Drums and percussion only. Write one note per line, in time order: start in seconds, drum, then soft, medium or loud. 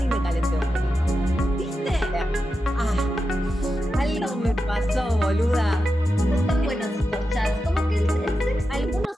0.12 shaker soft
0.31 shaker soft
0.44 shaker medium
0.62 cross-stick medium
0.62 shaker soft
0.76 shaker soft
0.95 shaker soft
1.08 shaker medium
1.27 shaker soft
1.39 kick loud
1.39 shaker soft
1.58 shaker soft
1.71 shaker medium
1.89 kick loud
1.89 shaker soft
2.02 cross-stick medium
2.02 shaker soft
2.35 shaker medium
2.53 kick medium
2.53 shaker soft
2.67 shaker soft
2.86 shaker soft
2.99 shaker medium
3.18 cross-stick medium
3.18 shaker soft
3.31 shaker soft
3.49 kick medium
3.49 shaker soft
3.63 shaker medium
3.82 shaker soft
3.94 kick loud
3.94 shaker soft
4.14 shaker soft
4.27 shaker medium
4.45 kick loud
4.45 shaker soft
4.58 cross-stick medium
4.58 shaker soft
4.91 shaker medium
5.10 shaker soft
5.23 shaker soft
5.42 shaker soft
5.55 shaker medium
5.73 cross-stick medium
5.73 shaker soft
5.87 shaker soft
6.06 shaker soft
6.18 shaker medium
6.37 shaker soft
6.50 kick loud
6.50 shaker soft
6.69 shaker soft
6.82 shaker medium
7.00 kick loud
7.00 shaker soft
7.13 cross-stick medium
7.13 shaker soft
7.33 shaker soft
7.46 shaker medium
7.64 kick medium
7.64 shaker soft
7.78 shaker soft
7.97 shaker soft
8.09 shaker medium
8.28 cross-stick medium
8.28 shaker soft
8.41 shaker soft
8.59 kick medium
8.59 shaker soft
8.73 shaker medium
8.92 shaker soft